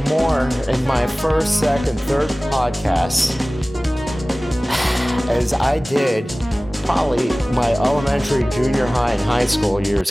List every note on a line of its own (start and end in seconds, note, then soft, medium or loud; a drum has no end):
0.00 10.01 D#3 medium
0.00 2.93 G#3 medium
0.00 6.48 B3 medium
0.00 2.92 G#4 medium
0.00 1.17 B4 medium
0.06 snare medium
0.06 closed hi-hat medium
0.06 shaker medium
0.18 0.47 G#1 medium
0.18 0.24 C#4 medium
0.18 snare medium
0.18 closed hi-hat medium
0.18 shaker soft
0.29 0.40 B3 medium
0.29 kick loud
0.29 closed hi-hat medium
0.29 shaker soft
0.40 0.50 B3 loud
0.40 closed hi-hat soft
0.50 1.14 G#1 medium
0.50 snare soft
0.50 closed hi-hat medium
0.50 shaker medium
0.63 shaker soft
0.73 snare loud
0.73 closed hi-hat medium
0.73 shaker soft
0.85 0.95 C#4 loud
0.85 snare soft
0.96 1.07 G#3 loud
0.96 kick medium
0.96 closed hi-hat medium
0.96 shaker medium
1.08 snare medium
1.08 shaker soft
1.17 1.81 G#1 loud
1.17 1.24 D#4 medium
1.17 2.94 C#5 medium
1.17 closed hi-hat medium
1.17 shaker soft
1.30 1.40 D#4 medium
1.30 kick loud
1.40 1.73 G#3 medium
1.40 closed hi-hat medium
1.40 shaker medium
1.52 shaker soft
1.63 snare loud
1.63 closed hi-hat medium
1.63 shaker soft
1.75 1.80 B3 medium
1.75 snare soft
1.84 kick medium
1.84 closed hi-hat medium
1.84 shaker medium
1.97 2.25 G#1 medium
1.97 snare soft
1.97 shaker soft
2.07 2.13 D#4 medium
2.07 snare soft
2.07 closed hi-hat medium
2.07 shaker soft
2.19 snare soft
2.29 2.92 G#1 medium
2.29 snare loud
2.29 closed hi-hat medium
2.29 shaker medium
2.41 2.51 D#4 loud
2.41 shaker soft
2.52 closed hi-hat medium
2.52 shaker soft
2.74 closed hi-hat medium
2.74 shaker medium
2.85 2.95 C#4 medium
2.85 kick medium
2.85 shaker soft
2.96 3.59 B1 loud
2.96 6.48 F#3 medium
2.96 3.02 B3 medium
2.96 4.72 F#4 medium
2.96 6.48 A#4 medium
2.96 kick loud
2.96 closed hi-hat medium
2.96 shaker soft
3.18 snare soft
3.18 closed hi-hat medium
3.18 shaker medium
3.30 snare medium
3.30 shaker soft
3.40 snare loud
3.40 closed hi-hat medium
3.40 shaker soft
3.61 kick medium
3.61 closed hi-hat medium
3.61 shaker medium
3.74 4.03 B1 medium
3.74 3.80 F4 medium
3.74 shaker soft
3.84 3.96 D#4 medium
3.84 kick loud
3.84 closed hi-hat medium
3.84 shaker soft
3.97 4.06 D#4 loud
3.97 closed hi-hat soft
4.07 4.70 B1 medium
4.07 snare soft
4.07 closed hi-hat medium
4.07 shaker medium
4.19 shaker soft
4.29 snare loud
4.29 closed hi-hat medium
4.29 shaker soft
4.41 4.51 F4 loud
4.41 snare soft
4.51 4.63 B3 loud
4.51 kick loud
4.51 closed hi-hat medium
4.51 shaker medium
4.63 snare medium
4.63 shaker soft
4.73 5.37 B1 medium
4.73 6.50 F4 medium
4.73 4.80 F#4 medium
4.73 closed hi-hat medium
4.73 shaker soft
4.85 4.95 F#4 medium
4.85 kick medium
4.96 5.29 B3 medium
4.96 closed hi-hat medium
4.96 shaker medium
5.08 shaker soft
5.18 snare loud
5.18 closed hi-hat medium
5.18 shaker soft
5.30 5.35 D#4 medium
5.30 snare medium
5.40 kick medium
5.40 closed hi-hat medium
5.40 shaker medium
5.51 5.81 B1 medium
5.51 snare soft
5.51 shaker soft
5.63 5.69 F#4 medium
5.63 kick loud
5.63 closed hi-hat medium
5.63 shaker soft
5.85 closed hi-hat medium
5.85 shaker medium
5.96 6.06 F#4 loud
5.96 snare loud
5.96 shaker soft
6.06 closed hi-hat medium
6.06 shaker soft
6.29 6.38 B1 loud
6.29 closed hi-hat medium
6.29 shaker medium
6.40 6.51 A#3 medium
6.40 kick medium
6.40 shaker soft
6.51 7.14 G#1 medium
6.51 10.01 B2 medium
6.51 10.01 G#3 medium
6.51 6.58 G#3 medium
6.51 10.01 D#4 medium
6.51 10.01 G#4 medium
6.51 kick loud
6.51 closed hi-hat medium
6.51 shaker soft
6.74 snare soft
6.74 closed hi-hat medium
6.74 shaker medium
6.85 snare medium
6.85 shaker soft
6.96 snare loud
6.96 closed hi-hat medium
6.96 shaker soft
7.18 snare loud
7.18 closed hi-hat medium
7.18 shaker medium
7.30 7.59 G#1 medium
7.30 7.35 C#4 medium
7.30 snare medium
7.30 closed hi-hat medium
7.30 shaker soft
7.40 7.51 B3 medium
7.40 kick loud
7.40 closed hi-hat medium
7.40 shaker soft
7.52 7.61 B3 loud
7.52 closed hi-hat soft
7.62 8.25 G#1 medium
7.62 snare soft
7.62 closed hi-hat medium
7.62 shaker medium
7.74 shaker soft
7.85 snare loud
7.85 closed hi-hat medium
7.85 shaker soft
7.96 8.06 C#4 loud
7.96 snare soft
8.07 8.19 G#3 loud
8.07 kick medium
8.07 closed hi-hat medium
8.07 shaker medium
8.19 snare medium
8.19 shaker soft
8.29 8.92 G#1 medium
8.29 8.35 D#4 medium
8.29 closed hi-hat medium
8.29 shaker soft
8.41 8.50 D#4 medium
8.41 kick medium
8.51 8.84 G#3 medium
8.51 closed hi-hat medium
8.51 shaker medium
8.63 shaker soft
8.73 snare loud
8.73 closed hi-hat medium
8.73 shaker soft
8.85 8.91 B3 medium
8.85 snare soft
8.95 kick medium
8.95 closed hi-hat medium
8.95 shaker medium
9.07 9.36 G#1 medium
9.07 snare soft
9.07 shaker soft
9.18 9.24 D#4 medium
9.18 snare soft
9.18 closed hi-hat medium
9.18 shaker soft
9.30 snare soft
9.40 10.01 G#1 medium
9.40 snare medium
9.40 closed hi-hat medium
9.40 shaker medium
9.52 9.62 D#4 loud
9.52 shaker soft
9.63 closed hi-hat medium
9.63 shaker soft
9.84 closed hi-hat medium
9.84 shaker medium
9.96 10.01 C#4 medium
9.96 kick medium
9.96 shaker soft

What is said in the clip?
more in my first, second, third podcast as I did probably my elementary, junior high, and high school years